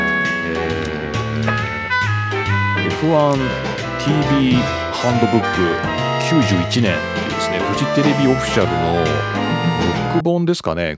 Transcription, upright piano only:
0.00 1.04 F#3 medium
0.00 1.04 B3 medium
0.00 1.04 E4 medium
0.00 1.05 G#4 medium
2.75 2.88 F3 medium
2.75 2.88 A#3 medium
2.75 2.88 D#4 medium
2.75 2.89 G4 medium
4.07 4.63 E3 medium
4.07 4.63 A3 medium
4.07 4.63 D4 medium
4.07 4.64 G4 medium
5.83 5.96 A#3 medium
5.83 5.96 D#4 medium
5.83 5.96 G#4 medium
5.83 5.97 C5 medium
7.59 7.72 A3 medium
7.59 7.72 D4 medium
7.59 7.72 G4 medium
7.59 7.73 C5 loud
9.33 9.47 G#3 medium
9.33 9.47 B3 medium
9.33 9.48 D4 medium
9.33 9.48 F4 medium

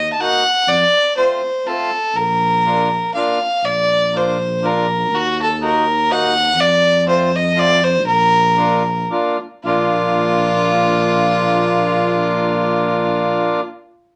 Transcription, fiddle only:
0.00 0.11 D#5 medium
0.13 0.22 A5 medium
0.20 0.70 F#5 loud
0.68 1.16 D5 loud
1.17 1.68 C5 medium
1.67 2.18 A4 medium
2.16 3.14 A#4 loud
3.14 3.67 F5 medium
3.65 4.18 D5 loud
4.16 4.67 C5 medium
4.66 5.16 A#4 medium
5.15 5.40 F#4 loud
5.42 5.61 A4 medium
5.65 6.13 A#4 medium
6.11 6.62 F#5 loud
6.61 7.08 D5 loud
7.09 7.37 C5 medium
7.36 7.60 D#5 medium
7.59 7.85 D5 loud
7.84 8.06 C5 loud
8.07 9.06 A#4 loud
9.64 13.59 F4 loud

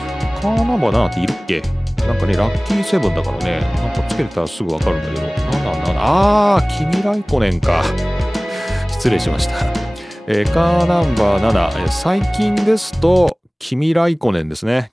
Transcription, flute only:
0.00 0.40 F#5 medium
0.44 0.56 A#5 medium
0.57 0.76 G#5 medium
0.78 0.90 F#5 medium
0.91 1.44 F#5 medium
2.00 2.31 C#5 loud
2.34 2.65 D#5 medium
2.70 3.22 E5 medium
3.25 3.38 G#5 medium
3.39 3.58 F#5 medium
3.60 3.73 F5 medium
3.74 4.28 F5 medium
4.81 5.13 C#5 loud
5.16 5.48 D#5 medium
5.51 6.04 F#5 medium
6.09 6.21 A#5 medium
6.21 6.41 G#5 medium
6.43 6.56 F#5 medium
6.57 7.10 F#5 medium
7.64 7.95 C#5 loud
7.98 8.30 D#5 medium
8.32 8.86 E5 medium
8.90 9.03 G#5 medium
9.04 9.23 F#5 medium
9.26 9.38 F5 medium
9.39 9.92 F5 medium
10.46 10.77 C#5 loud
10.80 11.12 D#5 medium
11.17 11.69 F#5 medium
11.73 11.86 A#5 medium
11.87 12.06 G#5 medium
12.07 12.19 F#5 medium
12.20 12.74 F#5 medium

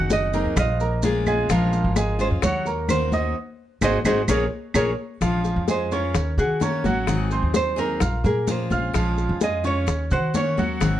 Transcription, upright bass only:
0.00 0.43 F#1 medium
0.45 0.55 F2 medium
0.56 1.45 A#1 loud
1.50 1.83 A#1 loud
1.84 2.29 G#1 loud
2.31 2.42 F2 medium
2.43 3.32 D#2 loud
3.82 3.99 G#1 loud
4.05 4.22 G#1 medium
4.28 4.46 A#1 medium
4.74 4.92 A#1 loud
5.21 5.54 A#1 medium
5.56 6.12 F2 medium
6.15 6.39 D#2 loud
6.38 6.82 D#3 loud
6.84 7.07 A1 medium
7.07 7.41 G#1 medium
7.42 7.98 D#2 medium
8.01 8.25 A#1 loud
8.24 8.69 A#2 loud
8.71 8.93 A#1 medium
8.94 9.28 A#1 medium
9.29 9.85 F2 loud
9.88 10.13 D#2 medium
10.11 10.56 D#3 loud
10.58 10.80 D#2 medium
10.81 10.99 G#1 medium

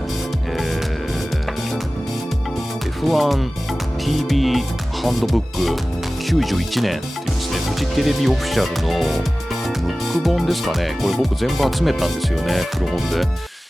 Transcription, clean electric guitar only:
7.52 7.66 F4 loud
7.52 7.66 A4 loud
7.52 7.66 C5 loud
7.52 7.66 D5 loud
7.91 8.09 F4 medium
7.91 8.09 A4 medium
7.91 8.09 C5 medium
7.91 8.09 D5 medium
8.27 muted clean electric guitar stroke soft
8.65 8.76 F4 loud
8.65 8.76 A4 loud
8.65 8.76 C5 loud
8.65 8.77 E5 loud
8.90 9.20 F4 medium
8.90 9.21 A4 medium
8.90 9.21 C5 medium
8.90 9.21 F5 medium
9.51 9.64 F4 loud
9.51 9.65 A4 medium
9.51 9.65 A#4 loud
9.51 9.65 D5 loud
9.89 10.07 F4 medium
9.89 10.07 A4 medium
9.89 10.07 A#4 medium
9.89 10.07 D5 loud
10.25 muted clean electric guitar stroke soft
10.63 10.75 F4 loud
10.63 10.75 A4 medium
10.63 10.75 A#4 loud
10.63 10.75 D5 loud
10.88 11.19 F4 medium
10.88 11.19 A4 medium
10.88 11.19 A#4 medium
10.88 11.19 D5 loud
11.48 11.63 F4 loud
11.48 11.63 A4 medium
11.48 11.63 C5 loud
11.48 11.63 D5 loud
11.74 muted clean electric guitar stroke soft
11.87 12.05 F4 medium
11.87 12.06 A4 medium
11.87 12.06 C5 medium
11.87 12.06 D5 medium
12.23 muted clean electric guitar stroke soft
12.62 12.73 F4 loud
12.62 12.73 A4 loud
12.62 12.73 C5 medium
12.62 12.73 D5 loud
12.86 13.17 F4 medium
12.86 13.17 A4 medium
12.86 13.17 C5 medium
12.86 13.17 D5 medium

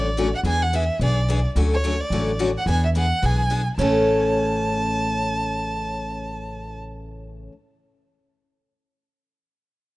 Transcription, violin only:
0.00 0.30 D5 medium
0.35 0.40 F#5 medium
0.48 0.64 G#5 loud
0.62 0.77 F#5 medium
0.75 1.02 E5 medium
1.04 1.43 D5 medium
1.73 2.01 C#5 medium
2.00 2.39 D5 medium
2.57 2.68 F#5 medium
2.69 2.83 G#5 medium
2.85 2.90 E5 medium
2.96 3.27 F#5 medium
3.25 3.68 G#5 medium
3.78 6.77 A5 medium

